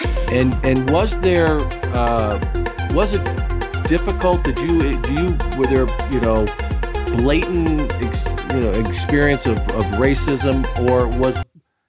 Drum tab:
CC |x---------------|----------------|----------------|----------------|
HH |--o---o---o---o-|--o---o---o---o-|--o---o---o---o-|--o---o---o---o-|
SH |xxxxxxxxxxxxxxxx|xxxxxxxxxxxxxxxx|xxxxxxxxxxxxxxxx|xxxxxxxxxxxxxxxx|
SD |r-r--r-r--r-r--r|-r--r-r--r-r--r-|r--r-r--r-r--r-r|--r-r--r-r--r-r-|
BD |o---o---o---o---|o---o---o---o---|o---o---o---o---|o---o---o---o---|

CC |----------------|----------------|
HH |--o---o---o---o-|--o---o---o---o-|
SH |xxxxxxxxxxxxxxxx|xxxxxxxxxxxxxxxx|
SD |r-r--r-r--r-r--r|-r--r-r--r-r--r-|
BD |o---o---o---o---|o---o---o---o---|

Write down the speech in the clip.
and and was there uh, was it difficult? Did you do you were there you know blatant ex, you know experience of of racism, or was